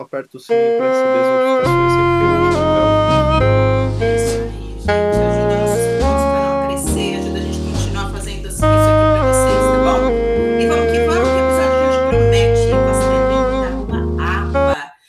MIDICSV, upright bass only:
0, 0, Header, 1, 2, 480
1, 0, Start_track
1, 0, Key_signature, -4, "minor"
1, 0, Tempo, 874636
1, 890, Time_signature, 4, 2, 24, 8
1, 5683, Tempo, 883652
1, 8063, End_track
2, 0, Start_track
2, 0, Title_t, "Upright bass"
2, 0, Program_c, 0, 32
2, 893, Note_on_c, 0, 29, 58
2, 1511, Note_off_c, 0, 29, 0
2, 1534, Note_on_c, 0, 32, 40
2, 1682, Note_off_c, 0, 32, 0
2, 1693, Note_on_c, 0, 36, 52
2, 1841, Note_off_c, 0, 36, 0
2, 1852, Note_on_c, 0, 32, 59
2, 2640, Note_off_c, 0, 32, 0
2, 2661, Note_on_c, 0, 41, 47
2, 2803, Note_off_c, 0, 41, 0
2, 2817, Note_on_c, 0, 34, 60
2, 3271, Note_off_c, 0, 34, 0
2, 3295, Note_on_c, 0, 38, 57
2, 3751, Note_off_c, 0, 38, 0
2, 3767, Note_on_c, 0, 39, 62
2, 4226, Note_off_c, 0, 39, 0
2, 4250, Note_on_c, 0, 31, 57
2, 4705, Note_off_c, 0, 31, 0
2, 4716, Note_on_c, 0, 32, 66
2, 5660, Note_off_c, 0, 32, 0
2, 5684, Note_on_c, 0, 39, 66
2, 6620, Note_off_c, 0, 39, 0
2, 6640, Note_on_c, 0, 32, 64
2, 7579, Note_off_c, 0, 32, 0
2, 7603, Note_on_c, 0, 39, 62
2, 8063, Note_off_c, 0, 39, 0
2, 8063, End_track
0, 0, End_of_file